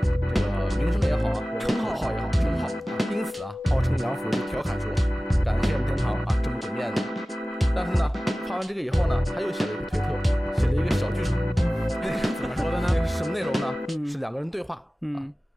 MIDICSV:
0, 0, Header, 1, 6, 480
1, 0, Start_track
1, 0, Tempo, 659341
1, 745, Time_signature, 4, 2, 24, 8
1, 10182, End_track
2, 0, Start_track
2, 0, Title_t, "Vibraphone"
2, 0, Program_c, 0, 11
2, 20, Note_on_c, 0, 71, 87
2, 713, Note_off_c, 0, 71, 0
2, 743, Note_on_c, 0, 72, 100
2, 960, Note_off_c, 0, 72, 0
2, 980, Note_on_c, 0, 76, 79
2, 1198, Note_off_c, 0, 76, 0
2, 1467, Note_on_c, 0, 79, 81
2, 1595, Note_off_c, 0, 79, 0
2, 1695, Note_on_c, 0, 76, 86
2, 1915, Note_off_c, 0, 76, 0
2, 1941, Note_on_c, 0, 71, 85
2, 2634, Note_off_c, 0, 71, 0
2, 6504, Note_on_c, 0, 71, 95
2, 6720, Note_off_c, 0, 71, 0
2, 6741, Note_on_c, 0, 74, 79
2, 6958, Note_off_c, 0, 74, 0
2, 7214, Note_on_c, 0, 78, 76
2, 7348, Note_off_c, 0, 78, 0
2, 7459, Note_on_c, 0, 74, 89
2, 7678, Note_off_c, 0, 74, 0
2, 7704, Note_on_c, 0, 71, 84
2, 8395, Note_off_c, 0, 71, 0
2, 8425, Note_on_c, 0, 72, 104
2, 8640, Note_off_c, 0, 72, 0
2, 8661, Note_on_c, 0, 76, 78
2, 8878, Note_off_c, 0, 76, 0
2, 9146, Note_on_c, 0, 79, 82
2, 9275, Note_off_c, 0, 79, 0
2, 9376, Note_on_c, 0, 76, 89
2, 9596, Note_off_c, 0, 76, 0
2, 9622, Note_on_c, 0, 71, 84
2, 10182, Note_off_c, 0, 71, 0
2, 10182, End_track
3, 0, Start_track
3, 0, Title_t, "Tonewheel organ"
3, 0, Program_c, 1, 16
3, 0, Note_on_c, 1, 55, 91
3, 0, Note_on_c, 1, 62, 85
3, 0, Note_on_c, 1, 64, 88
3, 0, Note_on_c, 1, 66, 90
3, 0, Note_on_c, 1, 71, 99
3, 110, Note_off_c, 1, 55, 0
3, 111, Note_off_c, 1, 62, 0
3, 112, Note_off_c, 1, 64, 0
3, 113, Note_off_c, 1, 66, 0
3, 114, Note_off_c, 1, 71, 0
3, 156, Note_on_c, 1, 55, 106
3, 159, Note_on_c, 1, 62, 87
3, 160, Note_on_c, 1, 64, 96
3, 163, Note_on_c, 1, 66, 92
3, 165, Note_on_c, 1, 71, 107
3, 700, Note_off_c, 1, 55, 0
3, 701, Note_off_c, 1, 62, 0
3, 702, Note_off_c, 1, 64, 0
3, 703, Note_off_c, 1, 66, 0
3, 704, Note_off_c, 1, 71, 0
3, 736, Note_on_c, 1, 57, 93
3, 739, Note_on_c, 1, 60, 81
3, 741, Note_on_c, 1, 64, 85
3, 743, Note_on_c, 1, 67, 82
3, 745, Note_on_c, 1, 72, 106
3, 965, Note_off_c, 1, 57, 0
3, 966, Note_off_c, 1, 60, 0
3, 967, Note_off_c, 1, 64, 0
3, 969, Note_off_c, 1, 67, 0
3, 969, Note_off_c, 1, 72, 0
3, 977, Note_on_c, 1, 57, 91
3, 980, Note_on_c, 1, 60, 90
3, 982, Note_on_c, 1, 64, 96
3, 984, Note_on_c, 1, 67, 89
3, 986, Note_on_c, 1, 71, 109
3, 1430, Note_off_c, 1, 57, 0
3, 1432, Note_off_c, 1, 60, 0
3, 1432, Note_off_c, 1, 64, 0
3, 1434, Note_off_c, 1, 67, 0
3, 1434, Note_off_c, 1, 71, 0
3, 1464, Note_on_c, 1, 57, 98
3, 1465, Note_on_c, 1, 60, 84
3, 1469, Note_on_c, 1, 64, 90
3, 1471, Note_on_c, 1, 67, 90
3, 1472, Note_on_c, 1, 71, 102
3, 2030, Note_off_c, 1, 57, 0
3, 2031, Note_off_c, 1, 60, 0
3, 2033, Note_off_c, 1, 64, 0
3, 2034, Note_off_c, 1, 67, 0
3, 2034, Note_off_c, 1, 71, 0
3, 2085, Note_on_c, 1, 57, 103
3, 2088, Note_on_c, 1, 60, 92
3, 2090, Note_on_c, 1, 64, 87
3, 2092, Note_on_c, 1, 67, 96
3, 2094, Note_on_c, 1, 71, 106
3, 2400, Note_off_c, 1, 57, 0
3, 2401, Note_off_c, 1, 60, 0
3, 2402, Note_off_c, 1, 64, 0
3, 2403, Note_off_c, 1, 67, 0
3, 2404, Note_off_c, 1, 71, 0
3, 2650, Note_on_c, 1, 55, 92
3, 2653, Note_on_c, 1, 62, 88
3, 2655, Note_on_c, 1, 64, 91
3, 2657, Note_on_c, 1, 66, 92
3, 2659, Note_on_c, 1, 71, 100
3, 2882, Note_off_c, 1, 55, 0
3, 2883, Note_off_c, 1, 62, 0
3, 2884, Note_off_c, 1, 64, 0
3, 2885, Note_off_c, 1, 66, 0
3, 2886, Note_off_c, 1, 71, 0
3, 2902, Note_on_c, 1, 55, 95
3, 2904, Note_on_c, 1, 62, 86
3, 2906, Note_on_c, 1, 64, 93
3, 2908, Note_on_c, 1, 66, 83
3, 2910, Note_on_c, 1, 71, 108
3, 3352, Note_off_c, 1, 55, 0
3, 3354, Note_off_c, 1, 62, 0
3, 3354, Note_off_c, 1, 64, 0
3, 3355, Note_off_c, 1, 66, 0
3, 3356, Note_off_c, 1, 71, 0
3, 3384, Note_on_c, 1, 55, 85
3, 3386, Note_on_c, 1, 62, 86
3, 3388, Note_on_c, 1, 64, 92
3, 3391, Note_on_c, 1, 66, 89
3, 3393, Note_on_c, 1, 71, 102
3, 3950, Note_off_c, 1, 55, 0
3, 3952, Note_off_c, 1, 62, 0
3, 3953, Note_off_c, 1, 64, 0
3, 3954, Note_off_c, 1, 66, 0
3, 3955, Note_off_c, 1, 71, 0
3, 3997, Note_on_c, 1, 55, 107
3, 3999, Note_on_c, 1, 62, 87
3, 4001, Note_on_c, 1, 64, 94
3, 4003, Note_on_c, 1, 66, 97
3, 4006, Note_on_c, 1, 71, 109
3, 4540, Note_off_c, 1, 55, 0
3, 4541, Note_off_c, 1, 62, 0
3, 4542, Note_off_c, 1, 64, 0
3, 4543, Note_off_c, 1, 66, 0
3, 4545, Note_off_c, 1, 71, 0
3, 4578, Note_on_c, 1, 57, 92
3, 4580, Note_on_c, 1, 60, 85
3, 4582, Note_on_c, 1, 64, 87
3, 4584, Note_on_c, 1, 67, 81
3, 4586, Note_on_c, 1, 71, 107
3, 4806, Note_off_c, 1, 57, 0
3, 4807, Note_off_c, 1, 60, 0
3, 4808, Note_off_c, 1, 64, 0
3, 4809, Note_off_c, 1, 67, 0
3, 4810, Note_off_c, 1, 71, 0
3, 4819, Note_on_c, 1, 57, 93
3, 4821, Note_on_c, 1, 60, 89
3, 4823, Note_on_c, 1, 64, 90
3, 4825, Note_on_c, 1, 67, 85
3, 4828, Note_on_c, 1, 71, 109
3, 5271, Note_off_c, 1, 57, 0
3, 5272, Note_off_c, 1, 60, 0
3, 5273, Note_off_c, 1, 64, 0
3, 5274, Note_off_c, 1, 67, 0
3, 5275, Note_off_c, 1, 71, 0
3, 5306, Note_on_c, 1, 57, 100
3, 5308, Note_on_c, 1, 60, 83
3, 5310, Note_on_c, 1, 64, 90
3, 5312, Note_on_c, 1, 67, 85
3, 5314, Note_on_c, 1, 71, 105
3, 5871, Note_off_c, 1, 57, 0
3, 5872, Note_off_c, 1, 60, 0
3, 5873, Note_off_c, 1, 64, 0
3, 5875, Note_off_c, 1, 67, 0
3, 5876, Note_off_c, 1, 71, 0
3, 5927, Note_on_c, 1, 57, 99
3, 5929, Note_on_c, 1, 60, 90
3, 5931, Note_on_c, 1, 64, 87
3, 5933, Note_on_c, 1, 67, 96
3, 5936, Note_on_c, 1, 71, 106
3, 6241, Note_off_c, 1, 57, 0
3, 6242, Note_off_c, 1, 60, 0
3, 6243, Note_off_c, 1, 64, 0
3, 6244, Note_off_c, 1, 67, 0
3, 6245, Note_off_c, 1, 71, 0
3, 6490, Note_on_c, 1, 55, 93
3, 6492, Note_on_c, 1, 62, 87
3, 6495, Note_on_c, 1, 64, 87
3, 6498, Note_on_c, 1, 66, 89
3, 6499, Note_on_c, 1, 71, 102
3, 6722, Note_off_c, 1, 55, 0
3, 6723, Note_off_c, 1, 62, 0
3, 6724, Note_off_c, 1, 64, 0
3, 6726, Note_off_c, 1, 66, 0
3, 6726, Note_off_c, 1, 71, 0
3, 6743, Note_on_c, 1, 55, 96
3, 6745, Note_on_c, 1, 62, 84
3, 6747, Note_on_c, 1, 64, 91
3, 6750, Note_on_c, 1, 66, 81
3, 6751, Note_on_c, 1, 71, 104
3, 7193, Note_off_c, 1, 55, 0
3, 7194, Note_off_c, 1, 62, 0
3, 7195, Note_off_c, 1, 64, 0
3, 7196, Note_off_c, 1, 66, 0
3, 7197, Note_off_c, 1, 71, 0
3, 7225, Note_on_c, 1, 55, 86
3, 7227, Note_on_c, 1, 62, 88
3, 7229, Note_on_c, 1, 64, 89
3, 7231, Note_on_c, 1, 66, 92
3, 7233, Note_on_c, 1, 71, 101
3, 7791, Note_off_c, 1, 55, 0
3, 7792, Note_off_c, 1, 62, 0
3, 7793, Note_off_c, 1, 64, 0
3, 7794, Note_off_c, 1, 66, 0
3, 7795, Note_off_c, 1, 71, 0
3, 7837, Note_on_c, 1, 55, 107
3, 7839, Note_on_c, 1, 62, 86
3, 7841, Note_on_c, 1, 64, 96
3, 7843, Note_on_c, 1, 66, 93
3, 7846, Note_on_c, 1, 71, 112
3, 8380, Note_off_c, 1, 55, 0
3, 8381, Note_off_c, 1, 62, 0
3, 8382, Note_off_c, 1, 64, 0
3, 8383, Note_off_c, 1, 66, 0
3, 8385, Note_off_c, 1, 71, 0
3, 8418, Note_on_c, 1, 57, 89
3, 8420, Note_on_c, 1, 60, 83
3, 8421, Note_on_c, 1, 64, 88
3, 8423, Note_on_c, 1, 67, 82
3, 8427, Note_on_c, 1, 72, 107
3, 8646, Note_off_c, 1, 57, 0
3, 8647, Note_off_c, 1, 60, 0
3, 8648, Note_off_c, 1, 64, 0
3, 8648, Note_off_c, 1, 67, 0
3, 8650, Note_off_c, 1, 72, 0
3, 8658, Note_on_c, 1, 57, 94
3, 8660, Note_on_c, 1, 60, 90
3, 8663, Note_on_c, 1, 64, 93
3, 8665, Note_on_c, 1, 67, 88
3, 8667, Note_on_c, 1, 71, 112
3, 9111, Note_off_c, 1, 57, 0
3, 9112, Note_off_c, 1, 60, 0
3, 9113, Note_off_c, 1, 64, 0
3, 9114, Note_off_c, 1, 67, 0
3, 9115, Note_off_c, 1, 71, 0
3, 9146, Note_on_c, 1, 57, 98
3, 9148, Note_on_c, 1, 60, 88
3, 9150, Note_on_c, 1, 64, 91
3, 9152, Note_on_c, 1, 67, 87
3, 9154, Note_on_c, 1, 71, 105
3, 9711, Note_off_c, 1, 57, 0
3, 9712, Note_off_c, 1, 60, 0
3, 9713, Note_off_c, 1, 64, 0
3, 9714, Note_off_c, 1, 67, 0
3, 9715, Note_off_c, 1, 71, 0
3, 9767, Note_on_c, 1, 57, 103
3, 9768, Note_on_c, 1, 60, 91
3, 9770, Note_on_c, 1, 64, 86
3, 9772, Note_on_c, 1, 67, 95
3, 9774, Note_on_c, 1, 71, 108
3, 10080, Note_off_c, 1, 57, 0
3, 10081, Note_off_c, 1, 60, 0
3, 10082, Note_off_c, 1, 64, 0
3, 10083, Note_off_c, 1, 67, 0
3, 10084, Note_off_c, 1, 71, 0
3, 10182, End_track
4, 0, Start_track
4, 0, Title_t, "Upright bass"
4, 0, Program_c, 2, 32
4, 20, Note_on_c, 2, 28, 99
4, 231, Note_off_c, 2, 28, 0
4, 265, Note_on_c, 2, 31, 99
4, 473, Note_off_c, 2, 31, 0
4, 505, Note_on_c, 2, 34, 94
4, 714, Note_off_c, 2, 34, 0
4, 745, Note_on_c, 2, 33, 114
4, 954, Note_off_c, 2, 33, 0
4, 1464, Note_on_c, 2, 33, 90
4, 1673, Note_off_c, 2, 33, 0
4, 1701, Note_on_c, 2, 40, 100
4, 1911, Note_off_c, 2, 40, 0
4, 2665, Note_on_c, 2, 28, 101
4, 2874, Note_off_c, 2, 28, 0
4, 3384, Note_on_c, 2, 31, 90
4, 3593, Note_off_c, 2, 31, 0
4, 3861, Note_on_c, 2, 28, 100
4, 4071, Note_off_c, 2, 28, 0
4, 4105, Note_on_c, 2, 31, 96
4, 4314, Note_off_c, 2, 31, 0
4, 4345, Note_on_c, 2, 34, 90
4, 4554, Note_off_c, 2, 34, 0
4, 6505, Note_on_c, 2, 28, 105
4, 6714, Note_off_c, 2, 28, 0
4, 7225, Note_on_c, 2, 31, 92
4, 7434, Note_off_c, 2, 31, 0
4, 7701, Note_on_c, 2, 28, 94
4, 7911, Note_off_c, 2, 28, 0
4, 7943, Note_on_c, 2, 31, 98
4, 8153, Note_off_c, 2, 31, 0
4, 8185, Note_on_c, 2, 34, 95
4, 8393, Note_off_c, 2, 34, 0
4, 8425, Note_on_c, 2, 33, 114
4, 8634, Note_off_c, 2, 33, 0
4, 9144, Note_on_c, 2, 33, 93
4, 9353, Note_off_c, 2, 33, 0
4, 9381, Note_on_c, 2, 40, 103
4, 9592, Note_off_c, 2, 40, 0
4, 10182, End_track
5, 0, Start_track
5, 0, Title_t, "Muted upright bass strokes"
5, 1369, Note_on_c, 9, 29, 48
5, 1441, Note_off_c, 9, 29, 0
5, 3288, Note_on_c, 9, 29, 49
5, 3361, Note_off_c, 9, 29, 0
5, 3768, Note_on_c, 9, 29, 50
5, 3841, Note_off_c, 9, 29, 0
5, 7128, Note_on_c, 9, 29, 50
5, 7201, Note_off_c, 9, 29, 0
5, 7608, Note_on_c, 9, 29, 51
5, 7681, Note_off_c, 9, 29, 0
5, 9048, Note_on_c, 9, 29, 51
5, 9121, Note_off_c, 9, 29, 0
5, 10182, End_track
6, 0, Start_track
6, 0, Title_t, "Drums"
6, 20, Note_on_c, 9, 36, 100
6, 29, Note_on_c, 9, 82, 58
6, 93, Note_off_c, 9, 36, 0
6, 102, Note_off_c, 9, 82, 0
6, 260, Note_on_c, 9, 38, 118
6, 261, Note_on_c, 9, 42, 85
6, 265, Note_on_c, 9, 40, 95
6, 332, Note_off_c, 9, 38, 0
6, 333, Note_off_c, 9, 42, 0
6, 338, Note_off_c, 9, 40, 0
6, 513, Note_on_c, 9, 42, 56
6, 513, Note_on_c, 9, 82, 55
6, 586, Note_off_c, 9, 42, 0
6, 586, Note_off_c, 9, 82, 0
6, 744, Note_on_c, 9, 42, 85
6, 745, Note_on_c, 9, 36, 107
6, 817, Note_off_c, 9, 36, 0
6, 817, Note_off_c, 9, 42, 0
6, 975, Note_on_c, 9, 82, 53
6, 1048, Note_off_c, 9, 82, 0
6, 1228, Note_on_c, 9, 38, 116
6, 1228, Note_on_c, 9, 42, 75
6, 1234, Note_on_c, 9, 40, 91
6, 1301, Note_off_c, 9, 38, 0
6, 1301, Note_off_c, 9, 42, 0
6, 1307, Note_off_c, 9, 40, 0
6, 1470, Note_on_c, 9, 82, 55
6, 1543, Note_off_c, 9, 82, 0
6, 1697, Note_on_c, 9, 42, 109
6, 1701, Note_on_c, 9, 36, 112
6, 1770, Note_off_c, 9, 42, 0
6, 1774, Note_off_c, 9, 36, 0
6, 1950, Note_on_c, 9, 82, 58
6, 2023, Note_off_c, 9, 82, 0
6, 2088, Note_on_c, 9, 38, 34
6, 2160, Note_off_c, 9, 38, 0
6, 2181, Note_on_c, 9, 38, 117
6, 2182, Note_on_c, 9, 42, 85
6, 2187, Note_on_c, 9, 40, 91
6, 2254, Note_off_c, 9, 38, 0
6, 2255, Note_off_c, 9, 42, 0
6, 2260, Note_off_c, 9, 40, 0
6, 2433, Note_on_c, 9, 42, 56
6, 2433, Note_on_c, 9, 82, 54
6, 2506, Note_off_c, 9, 42, 0
6, 2506, Note_off_c, 9, 82, 0
6, 2665, Note_on_c, 9, 36, 104
6, 2665, Note_on_c, 9, 42, 87
6, 2738, Note_off_c, 9, 36, 0
6, 2738, Note_off_c, 9, 42, 0
6, 2896, Note_on_c, 9, 82, 54
6, 2969, Note_off_c, 9, 82, 0
6, 3149, Note_on_c, 9, 38, 114
6, 3149, Note_on_c, 9, 42, 76
6, 3155, Note_on_c, 9, 40, 91
6, 3222, Note_off_c, 9, 38, 0
6, 3222, Note_off_c, 9, 42, 0
6, 3228, Note_off_c, 9, 40, 0
6, 3391, Note_on_c, 9, 82, 54
6, 3464, Note_off_c, 9, 82, 0
6, 3618, Note_on_c, 9, 42, 112
6, 3622, Note_on_c, 9, 36, 111
6, 3691, Note_off_c, 9, 42, 0
6, 3695, Note_off_c, 9, 36, 0
6, 3861, Note_on_c, 9, 36, 103
6, 3871, Note_on_c, 9, 82, 59
6, 3934, Note_off_c, 9, 36, 0
6, 3944, Note_off_c, 9, 82, 0
6, 4101, Note_on_c, 9, 38, 115
6, 4102, Note_on_c, 9, 42, 85
6, 4107, Note_on_c, 9, 40, 91
6, 4174, Note_off_c, 9, 38, 0
6, 4175, Note_off_c, 9, 42, 0
6, 4180, Note_off_c, 9, 40, 0
6, 4355, Note_on_c, 9, 42, 57
6, 4355, Note_on_c, 9, 82, 56
6, 4428, Note_off_c, 9, 42, 0
6, 4428, Note_off_c, 9, 82, 0
6, 4585, Note_on_c, 9, 42, 88
6, 4586, Note_on_c, 9, 36, 106
6, 4658, Note_off_c, 9, 42, 0
6, 4659, Note_off_c, 9, 36, 0
6, 4817, Note_on_c, 9, 42, 53
6, 4817, Note_on_c, 9, 82, 51
6, 4889, Note_off_c, 9, 42, 0
6, 4889, Note_off_c, 9, 82, 0
6, 5070, Note_on_c, 9, 38, 115
6, 5070, Note_on_c, 9, 42, 76
6, 5076, Note_on_c, 9, 40, 89
6, 5143, Note_off_c, 9, 38, 0
6, 5143, Note_off_c, 9, 42, 0
6, 5149, Note_off_c, 9, 40, 0
6, 5211, Note_on_c, 9, 38, 40
6, 5284, Note_off_c, 9, 38, 0
6, 5312, Note_on_c, 9, 82, 55
6, 5385, Note_off_c, 9, 82, 0
6, 5538, Note_on_c, 9, 42, 112
6, 5542, Note_on_c, 9, 36, 114
6, 5611, Note_off_c, 9, 42, 0
6, 5615, Note_off_c, 9, 36, 0
6, 5781, Note_on_c, 9, 36, 101
6, 5792, Note_on_c, 9, 82, 58
6, 5854, Note_off_c, 9, 36, 0
6, 5865, Note_off_c, 9, 82, 0
6, 5929, Note_on_c, 9, 38, 34
6, 6002, Note_off_c, 9, 38, 0
6, 6021, Note_on_c, 9, 38, 110
6, 6022, Note_on_c, 9, 42, 86
6, 6026, Note_on_c, 9, 40, 91
6, 6093, Note_off_c, 9, 38, 0
6, 6094, Note_off_c, 9, 42, 0
6, 6099, Note_off_c, 9, 40, 0
6, 6273, Note_on_c, 9, 42, 54
6, 6273, Note_on_c, 9, 82, 55
6, 6346, Note_off_c, 9, 42, 0
6, 6346, Note_off_c, 9, 82, 0
6, 6504, Note_on_c, 9, 42, 87
6, 6506, Note_on_c, 9, 36, 108
6, 6577, Note_off_c, 9, 42, 0
6, 6578, Note_off_c, 9, 36, 0
6, 6737, Note_on_c, 9, 82, 53
6, 6809, Note_off_c, 9, 82, 0
6, 6989, Note_on_c, 9, 38, 113
6, 6989, Note_on_c, 9, 42, 76
6, 6995, Note_on_c, 9, 40, 91
6, 7062, Note_off_c, 9, 38, 0
6, 7062, Note_off_c, 9, 42, 0
6, 7068, Note_off_c, 9, 40, 0
6, 7232, Note_on_c, 9, 82, 54
6, 7304, Note_off_c, 9, 82, 0
6, 7458, Note_on_c, 9, 42, 110
6, 7462, Note_on_c, 9, 36, 110
6, 7531, Note_off_c, 9, 42, 0
6, 7534, Note_off_c, 9, 36, 0
6, 7701, Note_on_c, 9, 36, 101
6, 7711, Note_on_c, 9, 82, 57
6, 7774, Note_off_c, 9, 36, 0
6, 7784, Note_off_c, 9, 82, 0
6, 7941, Note_on_c, 9, 38, 116
6, 7942, Note_on_c, 9, 42, 87
6, 7947, Note_on_c, 9, 40, 92
6, 8013, Note_off_c, 9, 38, 0
6, 8014, Note_off_c, 9, 42, 0
6, 8019, Note_off_c, 9, 40, 0
6, 8193, Note_on_c, 9, 42, 54
6, 8193, Note_on_c, 9, 82, 55
6, 8266, Note_off_c, 9, 42, 0
6, 8266, Note_off_c, 9, 82, 0
6, 8424, Note_on_c, 9, 42, 86
6, 8425, Note_on_c, 9, 36, 105
6, 8497, Note_off_c, 9, 42, 0
6, 8498, Note_off_c, 9, 36, 0
6, 8656, Note_on_c, 9, 82, 53
6, 8729, Note_off_c, 9, 82, 0
6, 8909, Note_on_c, 9, 38, 113
6, 8910, Note_on_c, 9, 42, 78
6, 8915, Note_on_c, 9, 40, 92
6, 8982, Note_off_c, 9, 38, 0
6, 8982, Note_off_c, 9, 42, 0
6, 8988, Note_off_c, 9, 40, 0
6, 9152, Note_on_c, 9, 82, 55
6, 9225, Note_off_c, 9, 82, 0
6, 9378, Note_on_c, 9, 42, 111
6, 9381, Note_on_c, 9, 36, 112
6, 9451, Note_off_c, 9, 42, 0
6, 9454, Note_off_c, 9, 36, 0
6, 9630, Note_on_c, 9, 82, 59
6, 9703, Note_off_c, 9, 82, 0
6, 9768, Note_on_c, 9, 38, 33
6, 9840, Note_off_c, 9, 38, 0
6, 9859, Note_on_c, 9, 38, 111
6, 9860, Note_on_c, 9, 42, 84
6, 9865, Note_on_c, 9, 40, 93
6, 9932, Note_off_c, 9, 38, 0
6, 9933, Note_off_c, 9, 42, 0
6, 9938, Note_off_c, 9, 40, 0
6, 10112, Note_on_c, 9, 42, 55
6, 10112, Note_on_c, 9, 82, 56
6, 10182, Note_off_c, 9, 42, 0
6, 10182, Note_off_c, 9, 82, 0
6, 10182, End_track
0, 0, End_of_file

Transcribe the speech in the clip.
这个名声也好啊，或者称号口号也好，称号啊。因此啊，奥称杨福就调侃说，感谢任天堂啊，这么给面子。但是呢，发完这个以后呢，他又写了一个推特，写了一个小剧场，那 个怎么说的呢 那？是什么内容呢？是两个人对话啊嗯。